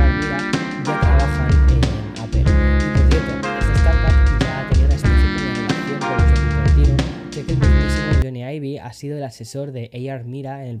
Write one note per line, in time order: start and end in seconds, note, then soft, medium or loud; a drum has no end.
0.00 0.15 D#2 loud
0.00 0.49 G3 loud
0.00 2.42 G3 medium
0.00 2.43 A#3 medium
0.00 2.43 D4 medium
0.00 2.44 F4 medium
0.22 closed hi-hat medium
0.39 closed hi-hat medium
0.53 0.82 C4 medium
0.53 snare loud
0.53 snare medium
0.53 closed hi-hat loud
0.71 closed hi-hat soft
0.85 1.79 A#3 medium
0.85 1.28 F4 loud
0.85 1.28 G4 loud
0.85 1.28 A#4 loud
0.85 closed hi-hat medium
1.02 1.56 D2 medium
1.02 kick loud
1.02 closed hi-hat medium
1.20 closed hi-hat medium
1.35 closed hi-hat soft
1.50 kick loud
1.50 closed hi-hat medium
1.68 1.80 C2 medium
1.68 closed hi-hat medium
1.83 snare loud
1.83 closed hi-hat loud
2.16 closed hi-hat medium
2.32 2.44 C2 medium
2.32 closed hi-hat medium
2.45 2.73 C#2 loud
2.45 5.00 C#3 medium
2.45 5.00 G#3 medium
2.45 3.07 G#3 loud
2.45 5.01 D#4 medium
2.45 5.01 C5 medium
2.45 kick loud
2.45 closed hi-hat medium
2.49 5.02 F4 medium
2.80 closed hi-hat medium
2.95 kick loud
2.95 closed hi-hat medium
3.11 3.41 C#4 medium
3.11 snare loud
3.11 snare medium
3.11 closed hi-hat loud
3.29 closed hi-hat soft
3.42 4.36 A#3 medium
3.42 3.63 F4 loud
3.42 3.63 G#4 medium
3.42 3.63 C5 loud
3.42 closed hi-hat medium
3.61 4.36 G#1 medium
3.61 closed hi-hat medium
3.76 kick loud
3.76 closed hi-hat medium
3.93 closed hi-hat soft
4.08 kick loud
4.08 closed hi-hat medium
4.27 closed hi-hat medium
4.40 4.69 G#3 medium
4.40 snare loud
4.40 snare medium
4.40 closed hi-hat medium
4.72 4.99 D2 loud
4.72 kick loud
4.72 closed hi-hat medium
4.91 closed hi-hat medium
5.03 5.31 D#2 loud
5.03 7.58 G3 medium
5.03 5.65 G3 loud
5.03 7.59 A#3 medium
5.03 7.59 D4 medium
5.03 7.60 F4 medium
5.03 kick loud
5.03 closed hi-hat medium
5.38 closed hi-hat medium
5.55 closed hi-hat medium
5.69 5.98 C4 medium
5.69 snare loud
5.69 closed hi-hat loud
5.87 closed hi-hat soft
6.00 6.94 A#3 medium
6.00 6.22 F4 loud
6.00 6.22 G4 loud
6.00 6.22 A#4 loud
6.00 closed hi-hat medium
6.19 6.72 D2 medium
6.19 kick loud
6.19 closed hi-hat medium
6.36 closed hi-hat medium
6.51 closed hi-hat soft
6.66 kick loud
6.66 closed hi-hat medium
6.84 6.96 C2 medium
6.84 closed hi-hat medium
6.99 snare loud
6.99 snare medium
6.99 closed hi-hat loud
7.32 closed hi-hat medium
7.48 7.60 C2 medium
7.48 closed hi-hat medium
7.61 7.89 C#2 loud
7.61 8.22 C#3 medium
7.61 8.22 G#3 medium
7.61 8.22 G#3 loud
7.61 8.22 D#4 medium
7.61 8.22 C5 medium
7.61 kick loud
7.61 closed hi-hat medium
7.65 8.22 F4 medium
7.81 closed hi-hat soft
7.96 closed hi-hat medium
8.11 kick loud
8.11 closed hi-hat medium